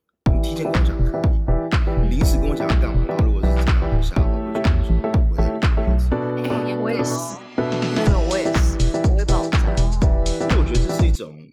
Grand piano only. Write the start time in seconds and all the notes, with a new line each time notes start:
0.26 E3 E4 G4 B4 D5 E5
0.65 E3 E4 G4 B4 D5 E5
1.14 E3 E4 G4 B4 D5 E5
1.48 E3 E4 G4 B4 D5 E5
1.87 E3 E4 G4 B4 D5 E5
2.21 E3 E4 G4 B4 D5 E5
2.60 E3 E4 G4 B4 D5 E5
3.09 E3 E4 G4 B4 D5 E5
3.43 E3 E4 G4 B4 D5 E5
3.82 E3 E4 G4 B4 D5 E5
4.16 A3 E4 G4 A4 C#5 E5
4.55 A3 E4 G4 A4 C#5 E5
5.04 A3 E4 G4 A4 C#5 E5
5.38 A3 E4 G4 A4 C#5 E5
5.77 A3 E4 G4 A4 C#5 E5
6.12 B2 D4 F#4 A4 B4 D5
6.50 B2 D4 F#4 A4 B4 D5
6.99 B2 D4 F#4 A4 B4 D5
7.58 B2 D4 F#4 A4 B4 E5
7.96 E3 D4 F#4 A4 B4 E5
8.06 E3 E4 G4 B4 D5
8.45 E3 E4 G4 B4 D5 E5
8.94 E3 E4 G4 B4 D5 E5
9.28 E3 E4 G4 B4 D5 E5
9.67 E3 E4 G4 B4 D5 E5
10.02 E3 E4 G4 B4 D5 E5
10.40 E3 E4 G4 B4 D5 E5
10.89 E3 E4 G4 B4 D5 E5